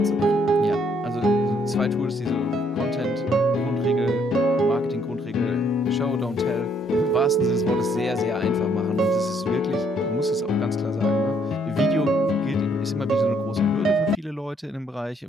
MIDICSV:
0, 0, Header, 1, 3, 480
1, 0, Start_track
1, 0, Key_signature, 4, "major"
1, 0, Tempo, 514139
1, 179, Time_signature, 4, 2, 24, 8
1, 13212, End_track
2, 0, Start_track
2, 0, Title_t, "Nylon-string guitar"
2, 0, Program_c, 0, 24
2, 206, Note_on_c, 0, 68, 97
2, 433, Note_off_c, 0, 68, 0
2, 444, Note_on_c, 0, 68, 86
2, 679, Note_off_c, 0, 68, 0
2, 680, Note_on_c, 0, 66, 90
2, 1155, Note_on_c, 0, 68, 86
2, 1164, Note_off_c, 0, 66, 0
2, 1595, Note_off_c, 0, 68, 0
2, 2361, Note_on_c, 0, 76, 70
2, 2584, Note_off_c, 0, 76, 0
2, 2616, Note_on_c, 0, 75, 69
2, 2832, Note_off_c, 0, 75, 0
2, 2839, Note_on_c, 0, 72, 67
2, 3064, Note_off_c, 0, 72, 0
2, 3095, Note_on_c, 0, 73, 88
2, 3312, Note_off_c, 0, 73, 0
2, 3328, Note_on_c, 0, 64, 41
2, 3549, Note_off_c, 0, 64, 0
2, 3583, Note_on_c, 0, 68, 66
2, 3796, Note_off_c, 0, 68, 0
2, 3806, Note_on_c, 0, 71, 73
2, 4028, Note_off_c, 0, 71, 0
2, 4059, Note_on_c, 0, 73, 86
2, 4275, Note_off_c, 0, 73, 0
2, 4283, Note_on_c, 0, 68, 82
2, 4421, Note_off_c, 0, 68, 0
2, 6464, Note_on_c, 0, 69, 61
2, 7128, Note_off_c, 0, 69, 0
2, 7172, Note_on_c, 0, 71, 88
2, 7392, Note_off_c, 0, 71, 0
2, 7426, Note_on_c, 0, 66, 44
2, 7639, Note_off_c, 0, 66, 0
2, 8387, Note_on_c, 0, 73, 85
2, 9049, Note_off_c, 0, 73, 0
2, 9085, Note_on_c, 0, 74, 79
2, 9308, Note_off_c, 0, 74, 0
2, 9347, Note_on_c, 0, 69, 45
2, 9559, Note_off_c, 0, 69, 0
2, 10303, Note_on_c, 0, 73, 71
2, 10965, Note_off_c, 0, 73, 0
2, 11004, Note_on_c, 0, 75, 88
2, 11226, Note_off_c, 0, 75, 0
2, 11264, Note_on_c, 0, 73, 70
2, 11476, Note_off_c, 0, 73, 0
2, 12226, Note_on_c, 0, 73, 72
2, 12886, Note_off_c, 0, 73, 0
2, 12930, Note_on_c, 0, 75, 86
2, 13149, Note_off_c, 0, 75, 0
2, 13212, End_track
3, 0, Start_track
3, 0, Title_t, "Nylon-string guitar"
3, 0, Program_c, 1, 24
3, 0, Note_on_c, 1, 54, 63
3, 0, Note_on_c, 1, 56, 51
3, 0, Note_on_c, 1, 61, 55
3, 0, Note_on_c, 1, 66, 61
3, 157, Note_off_c, 1, 54, 0
3, 176, Note_on_c, 1, 52, 71
3, 862, Note_off_c, 1, 56, 0
3, 863, Note_off_c, 1, 61, 0
3, 864, Note_off_c, 1, 66, 0
3, 1115, Note_off_c, 1, 52, 0
3, 1132, Note_on_c, 1, 47, 70
3, 1139, Note_on_c, 1, 56, 56
3, 1140, Note_on_c, 1, 61, 49
3, 1144, Note_on_c, 1, 66, 63
3, 1581, Note_off_c, 1, 56, 0
3, 1583, Note_off_c, 1, 61, 0
3, 1583, Note_off_c, 1, 66, 0
3, 1615, Note_on_c, 1, 56, 51
3, 1620, Note_on_c, 1, 61, 48
3, 1626, Note_on_c, 1, 66, 53
3, 1941, Note_off_c, 1, 56, 0
3, 1942, Note_off_c, 1, 61, 0
3, 1946, Note_off_c, 1, 66, 0
3, 2074, Note_off_c, 1, 47, 0
3, 2100, Note_on_c, 1, 52, 62
3, 2103, Note_on_c, 1, 59, 56
3, 2105, Note_on_c, 1, 61, 54
3, 2110, Note_on_c, 1, 68, 55
3, 2543, Note_off_c, 1, 59, 0
3, 2546, Note_off_c, 1, 61, 0
3, 2546, Note_off_c, 1, 68, 0
3, 2576, Note_on_c, 1, 59, 55
3, 2581, Note_on_c, 1, 61, 47
3, 2585, Note_on_c, 1, 68, 51
3, 3038, Note_off_c, 1, 52, 0
3, 3052, Note_on_c, 1, 47, 74
3, 3262, Note_off_c, 1, 59, 0
3, 3263, Note_off_c, 1, 61, 0
3, 3266, Note_off_c, 1, 68, 0
3, 3301, Note_on_c, 1, 59, 57
3, 3306, Note_on_c, 1, 61, 55
3, 3308, Note_on_c, 1, 68, 64
3, 3985, Note_off_c, 1, 59, 0
3, 3986, Note_off_c, 1, 61, 0
3, 3988, Note_off_c, 1, 68, 0
3, 3994, Note_off_c, 1, 47, 0
3, 4022, Note_on_c, 1, 52, 73
3, 4028, Note_on_c, 1, 59, 52
3, 4028, Note_on_c, 1, 61, 55
3, 4033, Note_on_c, 1, 68, 59
3, 4947, Note_off_c, 1, 59, 0
3, 4949, Note_off_c, 1, 61, 0
3, 4950, Note_off_c, 1, 68, 0
3, 4960, Note_off_c, 1, 52, 0
3, 4982, Note_on_c, 1, 47, 74
3, 4986, Note_on_c, 1, 59, 57
3, 4986, Note_on_c, 1, 61, 49
3, 4992, Note_on_c, 1, 68, 61
3, 5426, Note_off_c, 1, 59, 0
3, 5428, Note_off_c, 1, 61, 0
3, 5429, Note_off_c, 1, 68, 0
3, 5465, Note_on_c, 1, 59, 45
3, 5469, Note_on_c, 1, 61, 52
3, 5475, Note_on_c, 1, 68, 61
3, 5788, Note_off_c, 1, 59, 0
3, 5790, Note_off_c, 1, 61, 0
3, 5793, Note_off_c, 1, 68, 0
3, 5921, Note_off_c, 1, 47, 0
3, 5944, Note_on_c, 1, 54, 63
3, 5950, Note_on_c, 1, 59, 53
3, 5951, Note_on_c, 1, 64, 54
3, 5953, Note_on_c, 1, 69, 54
3, 6388, Note_off_c, 1, 59, 0
3, 6390, Note_off_c, 1, 64, 0
3, 6390, Note_off_c, 1, 69, 0
3, 6432, Note_on_c, 1, 59, 53
3, 6436, Note_on_c, 1, 64, 56
3, 6440, Note_on_c, 1, 69, 61
3, 6882, Note_off_c, 1, 54, 0
3, 6910, Note_on_c, 1, 54, 61
3, 7111, Note_off_c, 1, 59, 0
3, 7112, Note_off_c, 1, 64, 0
3, 7114, Note_off_c, 1, 69, 0
3, 7152, Note_on_c, 1, 59, 59
3, 7157, Note_on_c, 1, 64, 64
3, 7157, Note_on_c, 1, 69, 74
3, 7591, Note_off_c, 1, 59, 0
3, 7592, Note_off_c, 1, 64, 0
3, 7593, Note_off_c, 1, 69, 0
3, 7626, Note_on_c, 1, 59, 59
3, 7628, Note_on_c, 1, 64, 58
3, 7633, Note_on_c, 1, 69, 67
3, 7828, Note_off_c, 1, 59, 0
3, 7828, Note_off_c, 1, 64, 0
3, 7831, Note_off_c, 1, 69, 0
3, 7844, Note_off_c, 1, 54, 0
3, 7859, Note_on_c, 1, 54, 73
3, 7862, Note_on_c, 1, 59, 52
3, 7867, Note_on_c, 1, 64, 57
3, 7870, Note_on_c, 1, 69, 57
3, 8508, Note_off_c, 1, 59, 0
3, 8511, Note_off_c, 1, 64, 0
3, 8512, Note_off_c, 1, 69, 0
3, 8799, Note_off_c, 1, 54, 0
3, 8827, Note_on_c, 1, 54, 69
3, 8829, Note_on_c, 1, 59, 56
3, 8830, Note_on_c, 1, 64, 51
3, 8836, Note_on_c, 1, 69, 65
3, 9268, Note_off_c, 1, 59, 0
3, 9268, Note_off_c, 1, 64, 0
3, 9272, Note_off_c, 1, 69, 0
3, 9299, Note_on_c, 1, 59, 50
3, 9305, Note_on_c, 1, 64, 51
3, 9307, Note_on_c, 1, 69, 65
3, 9624, Note_off_c, 1, 59, 0
3, 9628, Note_off_c, 1, 64, 0
3, 9628, Note_off_c, 1, 69, 0
3, 9762, Note_off_c, 1, 54, 0
3, 9782, Note_on_c, 1, 45, 63
3, 9786, Note_on_c, 1, 56, 54
3, 9789, Note_on_c, 1, 61, 61
3, 9795, Note_on_c, 1, 64, 61
3, 10225, Note_off_c, 1, 56, 0
3, 10228, Note_off_c, 1, 61, 0
3, 10230, Note_off_c, 1, 64, 0
3, 10273, Note_on_c, 1, 56, 49
3, 10274, Note_on_c, 1, 61, 57
3, 10280, Note_on_c, 1, 64, 65
3, 10719, Note_off_c, 1, 45, 0
3, 10744, Note_on_c, 1, 52, 76
3, 10745, Note_off_c, 1, 56, 0
3, 10745, Note_off_c, 1, 61, 0
3, 10749, Note_off_c, 1, 64, 0
3, 10978, Note_on_c, 1, 56, 61
3, 10983, Note_on_c, 1, 61, 67
3, 10986, Note_on_c, 1, 64, 74
3, 11422, Note_off_c, 1, 56, 0
3, 11424, Note_off_c, 1, 61, 0
3, 11426, Note_off_c, 1, 64, 0
3, 11467, Note_on_c, 1, 56, 54
3, 11473, Note_on_c, 1, 61, 59
3, 11476, Note_on_c, 1, 64, 62
3, 11666, Note_off_c, 1, 56, 0
3, 11669, Note_off_c, 1, 64, 0
3, 11670, Note_off_c, 1, 61, 0
3, 11679, Note_off_c, 1, 52, 0
3, 11701, Note_on_c, 1, 45, 61
3, 11703, Note_on_c, 1, 56, 53
3, 11709, Note_on_c, 1, 61, 56
3, 11711, Note_on_c, 1, 64, 57
3, 12623, Note_off_c, 1, 56, 0
3, 12625, Note_off_c, 1, 61, 0
3, 12628, Note_off_c, 1, 64, 0
3, 12638, Note_off_c, 1, 45, 0
3, 12659, Note_on_c, 1, 52, 72
3, 12665, Note_on_c, 1, 56, 60
3, 12669, Note_on_c, 1, 61, 56
3, 12669, Note_on_c, 1, 64, 64
3, 12972, Note_off_c, 1, 56, 0
3, 12972, Note_off_c, 1, 61, 0
3, 12975, Note_off_c, 1, 64, 0
3, 13135, Note_on_c, 1, 56, 61
3, 13142, Note_on_c, 1, 61, 54
3, 13146, Note_on_c, 1, 64, 61
3, 13212, Note_off_c, 1, 52, 0
3, 13212, Note_off_c, 1, 56, 0
3, 13212, Note_off_c, 1, 61, 0
3, 13212, Note_off_c, 1, 64, 0
3, 13212, End_track
0, 0, End_of_file